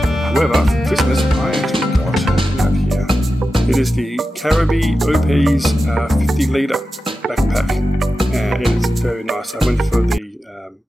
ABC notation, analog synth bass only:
X:1
M:4/4
L:1/16
Q:"Swing 16ths" 1/4=94
K:Dmix
V:1 name="Analog synth bass" clef=bass
_E,,3 D,,3 D,,3 z4 z F,,,2 | G,,,3 B,,,3 _B,,,3 z3 _A,,,2 B,,,2 | _E,,3 D,,3 D,,3 z4 z F,,,2 | G,,,3 B,,,3 _B,,,3 z3 _A,,,2 B,,,2 |]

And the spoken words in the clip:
However, for Christmas, I actually got, bring that here. It is the Caribee OP's uh, 50 litre backpack. And it is very nice. I went for the um,